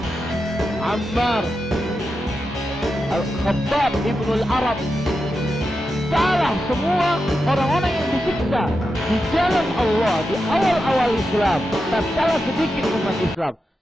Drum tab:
CC |x---------------|----------------|----------------|----------------|
HH |--xxx-xxx-x-x-x-|x-x-x-xxx-x-x-xx|x-xxx-xxx-x-x-x-|x-x-x-xx--------|
SD |----o-------o-o-|----o-------o-o-|----o-------o---|----o---oo------|
T1 |----------------|----------------|----------------|-----------o----|
T2 |----------------|----------------|----------------|------------o---|
FT |----------------|----------------|----------------|--------------oo|
BD |o---o---o---o---|o---o---o---o---|o---o---o---o---|o---o---o---o---|

CC |x---------------|----------------|
HH |--x-xxx-x-x-x-xx|x-x-x-x-x-x-xxxx|
SD |----o-------o---|----o-------o-o-|
T1 |----------------|----------------|
T2 |----------------|----------------|
FT |----------------|----------------|
BD |o-o---o---------|o-o---o--------o|